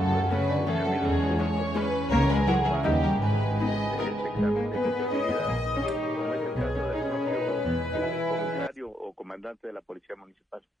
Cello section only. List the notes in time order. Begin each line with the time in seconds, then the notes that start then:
Already playing: F#3
0.32 C#3
0.49 D3
0.67 E3
0.85 F#3
1.04 G#3
2.11 A#3
2.29 G#3
2.47 F#3
2.66 E3
2.84 D#3
3.03 G3
3.22 G#3
4.37 G#3
4.56 A#3
4.75 B3
4.84 A#3
4.93 B3
5.12 C#4
5.29 B3
5.48 A#3
5.76 C#4
5.84 D#4
6.57 B3
6.76 C#4
6.94 D#4
7.03 C#4
7.11 C#4
7.30 D#4
7.48 C#4
7.66 B3
7.94 D#4
8.02 E4
8.56 C#4